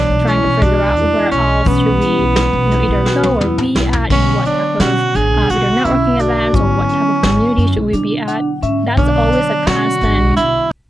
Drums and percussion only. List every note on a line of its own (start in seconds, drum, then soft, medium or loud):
0.27 closed hi-hat medium
0.62 kick medium
0.62 closed hi-hat medium
0.96 closed hi-hat medium
1.31 closed hi-hat medium
1.66 kick medium
1.66 closed hi-hat medium
2.01 closed hi-hat medium
2.36 snare loud
2.36 closed hi-hat medium
2.71 closed hi-hat medium
3.06 snare medium
3.23 high tom medium
3.41 mid tom medium
3.58 mid tom medium
3.76 snare medium
3.93 floor tom medium
4.10 kick medium
4.10 crash medium
4.45 closed hi-hat medium
4.80 snare medium
4.80 closed hi-hat medium
5.15 closed hi-hat medium
5.49 closed hi-hat medium
5.84 closed hi-hat medium
6.19 closed hi-hat medium
6.54 kick medium
6.54 closed hi-hat medium
6.89 closed hi-hat medium
7.23 snare medium
7.23 closed hi-hat medium
7.58 closed hi-hat medium
7.93 closed hi-hat medium
8.28 closed hi-hat medium
8.63 closed hi-hat medium
8.97 kick medium
8.97 closed hi-hat medium
9.32 closed hi-hat medium
9.67 snare medium
9.67 closed hi-hat medium
10.02 closed hi-hat medium
10.37 closed hi-hat medium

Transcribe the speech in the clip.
trying to figure out where else should we you know either go or be at in what type of um, either networking events or what type of community should we be at. That's always a constant